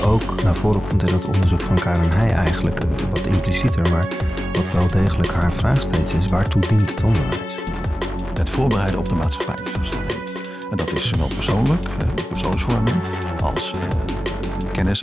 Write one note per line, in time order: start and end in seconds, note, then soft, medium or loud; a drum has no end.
0.00 0.37 F#1 loud
0.00 11.10 F#3 medium
0.00 11.10 C#4 medium
0.00 kick loud
0.00 closed hi-hat loud
0.00 crash medium
0.04 2.80 A4 loud
0.21 snare medium
0.21 closed hi-hat medium
0.39 0.89 F#1 loud
0.39 snare loud
0.39 closed hi-hat loud
0.56 snare medium
0.56 closed hi-hat medium
0.73 closed hi-hat medium
0.91 kick loud
0.91 closed hi-hat medium
1.08 snare loud
1.08 closed hi-hat loud
1.25 closed hi-hat medium
1.34 snare medium
1.43 1.76 F#1 loud
1.43 kick loud
1.43 closed hi-hat loud
1.60 snare medium
1.60 closed hi-hat medium
1.77 snare loud
1.77 closed hi-hat medium
1.95 open hi-hat medium
2.03 snare soft
2.12 2.28 E1 loud
2.12 closed hi-hat medium
2.29 2.80 F#1 loud
2.29 kick loud
2.29 closed hi-hat medium
2.47 snare loud
2.47 closed hi-hat medium
2.64 closed hi-hat medium
2.81 3.15 F#1 medium
2.81 5.58 C#5 loud
2.81 kick loud
2.81 closed hi-hat medium
2.99 snare medium
2.99 closed hi-hat medium
3.16 3.67 F#1 loud
3.16 snare loud
3.16 closed hi-hat medium
3.33 snare soft
3.33 closed hi-hat medium
3.51 closed hi-hat medium
3.68 kick loud
3.68 closed hi-hat medium
3.85 snare loud
3.85 closed hi-hat medium
4.03 closed hi-hat medium
4.11 snare medium
4.20 4.53 F#1 medium
4.20 kick loud
4.20 closed hi-hat medium
4.37 snare medium
4.37 closed hi-hat medium
4.55 4.88 F#2 loud
4.55 snare loud
4.55 closed hi-hat medium
4.72 kick medium
4.72 open hi-hat medium
4.81 snare soft
4.89 5.57 E1 loud
4.89 closed hi-hat medium
5.07 kick loud
5.07 closed hi-hat medium
5.24 snare loud
5.24 closed hi-hat medium
5.41 closed hi-hat medium
5.59 5.92 F#1 loud
5.59 8.35 A4 loud
5.59 kick loud
5.59 closed hi-hat medium
5.76 snare medium
5.76 closed hi-hat medium
5.93 6.44 F#1 medium
5.93 snare loud
5.93 closed hi-hat medium
6.11 snare soft
6.11 closed hi-hat medium
6.28 closed hi-hat medium
6.46 kick loud
6.46 closed hi-hat medium
6.63 snare loud
6.63 closed hi-hat medium
6.80 closed hi-hat medium
6.89 snare medium
6.98 7.31 F#1 loud
6.98 kick loud
6.98 closed hi-hat loud
7.15 snare medium
7.15 closed hi-hat medium
7.32 snare loud
7.32 closed hi-hat medium
7.50 open hi-hat medium
7.58 snare soft
7.67 7.83 E1 loud
7.67 closed hi-hat medium
7.84 8.35 F#1 loud
7.84 kick loud
7.84 closed hi-hat medium
8.02 snare loud
8.02 closed hi-hat loud
8.19 closed hi-hat medium
8.36 8.70 F#1 loud
8.36 11.13 B4 loud
8.36 kick loud
8.36 closed hi-hat loud
8.54 snare medium
8.54 closed hi-hat medium
8.71 9.22 F#1 loud
8.71 snare loud
8.71 closed hi-hat medium
8.88 snare soft
8.88 closed hi-hat medium
9.06 closed hi-hat medium
9.23 kick loud
9.23 closed hi-hat medium
9.40 snare loud
9.40 closed hi-hat loud
9.58 closed hi-hat medium
9.66 snare medium
9.75 10.08 F#1 loud
9.75 kick loud
9.75 closed hi-hat loud
9.92 snare medium
9.92 closed hi-hat medium
10.10 snare loud
10.10 closed hi-hat loud
10.27 open hi-hat medium
10.36 snare soft
10.44 closed hi-hat medium
10.62 closed hi-hat medium
10.79 snare medium
10.79 closed hi-hat loud
10.88 snare medium
10.96 snare medium
10.96 closed hi-hat medium
11.05 mid tom medium
11.14 11.99 F#1 medium
11.14 14.93 F#3 medium
11.14 14.93 C#4 medium
11.14 14.93 A4 medium
11.14 kick loud
11.14 closed hi-hat loud
11.14 crash loud
11.31 snare medium
11.31 closed hi-hat medium
11.48 snare loud
11.48 closed hi-hat medium
11.66 snare soft
11.66 open hi-hat medium
11.83 closed hi-hat medium
12.00 12.16 E1 loud
12.00 kick loud
12.00 closed hi-hat medium
12.18 snare loud
12.18 closed hi-hat loud
12.35 12.86 F#1 loud
12.35 open hi-hat medium
12.44 snare medium
12.52 kick loud
12.52 closed hi-hat loud
12.70 snare medium
12.70 closed hi-hat medium
12.87 13.38 F#2 medium
12.87 snare loud
12.87 closed hi-hat medium
13.04 open hi-hat medium
13.13 snare soft
13.22 closed hi-hat medium
13.39 13.55 E1 loud
13.39 kick loud
13.39 closed hi-hat medium
13.56 snare loud
13.56 closed hi-hat loud
13.74 13.90 F#2 loud
13.74 open hi-hat medium
13.91 14.77 F#1 loud
13.91 kick loud
13.91 closed hi-hat medium
14.09 snare medium
14.09 closed hi-hat medium
14.26 snare loud
14.26 closed hi-hat medium
14.43 snare medium
14.43 open hi-hat medium
14.61 closed hi-hat medium
14.78 14.93 E1 loud
14.78 kick loud
14.78 closed hi-hat medium